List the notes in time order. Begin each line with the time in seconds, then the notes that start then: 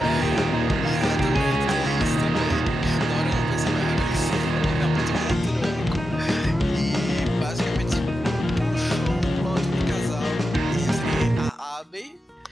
Already playing: A#4 A#5
0.03 D#1 D#2 A#2 D#3, open hi-hat
0.19 D#1 D#2 A#2 D#3 G5
0.23 G4
0.35 D#1 D#2 A#2 D#3 G4 G5, snare, open hi-hat
0.51 D#1 D#2 A#2 D#3 D#4 D#5
0.69 C2 D#2 A#2 D#3, kick, open hi-hat
0.85 D#1 D#2 A#2 D#3 F4 F5
1.01 D#1 D#2 A#2 D#3 G4 G5, snare, open hi-hat
1.18 C2 D#2 A#2 D#3 G4 G5, kick
1.34 C#2 C#3 G#3 C#4 G#4 G#5, kick, open hi-hat
1.50 C#2 C#3 G#3 C#4 G#4 G#5
1.66 C#2 C#3 G#3 C#4 G4 G5, snare, open hi-hat
1.83 C#2 C#3 G#3 C#4 F5
1.87 F4
1.99 D#1 D#2 A#2 D#3 D#4 D#5, kick, open hi-hat
2.16 D#1 D#2 A#2 D#3
2.34 D#1 D#2 A#2 D#3, snare
2.50 D#1 D#2 A#2 D#3, floor tom
2.66 D#1 D#2 A#2 D#3, kick, open hi-hat
2.83 D#1, kick
2.99 D#1 D#2 A#2 D#3, snare, open hi-hat
3.15 D#1 D#2 A#2 D#3
3.32 D#1 D#2 A#2 D#3, kick, open hi-hat
3.48 D#1
3.64 D#1 D#2 A#2 D#3, snare, open hi-hat
3.80 D#1 D#2 A#2 D#3
3.96 D#1 D#2 A#2 D#3, kick, open hi-hat
4.14 D#1, kick
4.29 D#1 D#2 A#2 D#3, snare, open hi-hat
4.46 D#1 D#2 A#2 D#3
4.63 D#1 D#2 A#2 D#3, kick, open hi-hat
4.81 D#2
4.96 D#1 D#2 A#2 D#3, snare
5.12 D#2 A#2 D#3, snare
5.29 D#1 D#2 A#2 D#3 F3 F4, kick, crash
5.45 D#1 D#2 A#2 D#4 D#5
5.61 D#1 D#2 A#2 G3 G4, snare, open hi-hat
5.78 D#1 D#2 A#2 D#3 F3 F4
5.87 kick
5.95 A#1 D#2 A#2 D#4 D#5, kick, open hi-hat
6.11 D#1 D#2 A#2 D#4 D#5
6.28 D#1 D#2 A#2 D#3, snare, open hi-hat
6.44 D#1 D#2 A#2 F3 F4, kick
6.60 C#2 C#3 G#3 C#4, kick, open hi-hat
6.76 C#2 C#3 G#3
6.93 C#2 C#3 G#3, snare, open hi-hat
7.09 C#2 C#3 G#3 C#4
7.18 kick
7.25 A#1 A#2 F3 A#3, kick, open hi-hat
7.42 A#1 A#2 F3
7.58 A#1 A#2 F3 A#3, snare, open hi-hat
7.75 A#1 A#2 F3, kick
7.91 D#1 D#2 A#2 D#3 F3 F4, kick, open hi-hat
8.06 D#1 D#2 A#2 D#4 D#5
8.24 D#1 D#2 A#2 G3 G4, snare, open hi-hat
8.40 D#1 D#2 A#2 D#3 F3 F4
8.49 kick
8.56 A#1 D#2 A#2, kick, open hi-hat
8.60 D#4 D#5
8.73 D#1 D#2 A#2 D#4 D#5
8.89 D#1 D#2 A#2 D#3, snare, open hi-hat
9.06 D#1 D#2 A#2 F3 F4, kick
9.22 C#2 C#3 G#3 C#4, kick, open hi-hat
9.38 C#2 C#3 G#3
9.55 C#2 C#3 G#3, snare, open hi-hat
9.72 C2 C#3 G#3 C#4
9.81 kick
9.88 A#1 A#2 F3 A#3, kick, open hi-hat
10.04 A#1 A#2 F3
10.20 A#1 A#2 F3 A#3, snare
10.37 A#1 A#2 F3, snare
10.53 D#1 D#2 A#2 D#3 D#4 D#5, kick, crash
10.70 D#1 D#2 A#2 F3
10.75 F4
10.86 D#1 D#2 A#2 G3 G4, snare, open hi-hat
11.03 D#1 D#2 A#2 D#3
11.13 kick
11.20 A#1 D#2 A#2 A#3 A#4, kick, open hi-hat
11.36 D#1 D#2 A#2